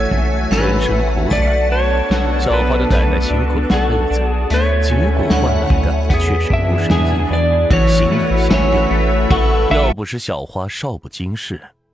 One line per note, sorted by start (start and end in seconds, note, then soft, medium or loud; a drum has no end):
0.00 1.39 E3 medium
0.00 0.11 A3 medium
0.00 1.28 A3 medium
0.00 0.50 C#4 medium
0.00 7.67 F#4 medium
0.00 0.54 C#5 medium
0.00 1.28 E5 medium
0.00 0.98 G#5 medium
0.00 1.28 G#5 medium
0.11 0.46 B1 medium
0.11 0.90 A3 medium
0.11 kick medium
0.51 0.86 A1 medium
0.51 1.39 C#4 medium
0.51 1.34 B4 medium
0.51 1.67 F#5 medium
0.51 snare medium
0.51 closed hi-hat medium
0.91 1.26 A1 loud
0.91 1.30 A3 medium
1.30 2.02 B1 loud
1.30 2.90 A3 medium
1.30 4.48 B3 medium
1.30 4.48 D4 medium
1.30 4.48 A4 medium
1.30 1.72 D5 loud
1.30 2.57 A5 medium
1.30 kick medium
1.30 closed hi-hat medium
1.71 2.50 D4 medium
1.71 2.54 C#5 medium
2.10 2.46 B1 medium
2.10 3.70 F#4 medium
2.10 snare medium
2.10 closed hi-hat medium
2.50 2.86 B1 loud
2.50 3.30 D4 medium
2.50 2.92 B4 medium
2.90 3.26 B1 loud
2.90 4.49 A3 medium
2.90 3.73 B4 medium
2.90 kick medium
2.90 closed hi-hat medium
3.30 3.66 C#2 medium
3.30 4.10 D4 medium
3.70 4.06 B1 medium
3.70 4.59 F#4 medium
3.70 4.29 A4 medium
3.70 snare medium
3.70 closed hi-hat medium
4.10 4.46 B1 loud
4.10 4.90 D4 medium
4.29 4.55 G#4 medium
4.49 5.21 D2 loud
4.49 6.09 D3 medium
4.49 6.09 A3 medium
4.49 6.09 C#4 medium
4.49 6.09 E4 medium
4.49 closed hi-hat medium
4.54 6.17 C#5 loud
4.90 5.68 C#4 medium
5.30 5.66 D2 medium
5.30 6.19 F#4 medium
5.30 6.47 F#5 medium
5.30 snare medium
5.30 closed hi-hat medium
5.70 6.11 D2 loud
5.70 6.18 C#4 medium
5.70 kick medium
6.08 6.46 E2 loud
6.08 7.68 E3 medium
6.08 7.68 B3 medium
6.08 7.78 B3 medium
6.08 7.68 D4 medium
6.08 7.68 G#4 medium
6.08 kick loud
6.08 closed hi-hat medium
6.14 6.88 G#4 medium
6.50 6.86 F#2 medium
6.50 7.29 D4 medium
6.50 7.33 E5 loud
6.50 kick medium
6.90 7.26 E2 loud
6.90 7.79 G#4 medium
6.90 snare medium
6.90 closed hi-hat medium
7.30 7.66 E2 medium
7.30 7.79 D4 medium
7.30 7.73 D5 medium
7.68 8.06 A1 loud
7.68 9.93 E3 medium
7.68 9.93 A3 medium
7.68 9.93 E4 medium
7.68 9.93 F#4 medium
7.68 9.93 B4 medium
7.68 9.93 E5 medium
7.68 8.97 F#5 medium
7.68 kick loud
7.68 ride medium
7.73 8.53 C#5 loud
8.11 8.89 A3 medium
8.30 8.48 A1 loud
8.50 8.86 A1 medium
8.50 9.93 C#4 medium
8.50 snare loud
8.50 ride soft
8.50 tambourine medium
8.54 9.35 C#5 loud
8.90 9.26 A1 loud
8.90 9.70 A3 medium
9.30 9.66 A1 loud
9.30 9.93 F#4 medium
9.30 9.73 A4 medium
9.30 kick loud
9.30 ride medium
9.70 9.93 A1 loud
9.70 9.93 A3 medium
9.70 9.93 E5 loud